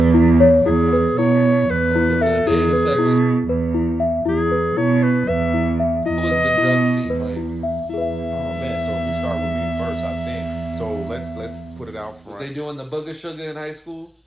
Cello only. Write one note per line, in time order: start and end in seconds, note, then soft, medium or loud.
0.00 0.56 E2 loud
0.65 1.11 E2 medium
1.16 1.62 B2 medium
1.69 2.37 E2 medium
2.46 2.91 E2 medium
2.97 3.42 B2 medium
3.48 4.16 E2 medium
4.25 4.70 E2 medium
4.76 5.21 B2 medium
5.28 5.96 E2 medium
6.06 6.51 E2 medium
6.58 7.04 B2 medium
7.10 7.80 E2 medium
7.89 11.83 E2 medium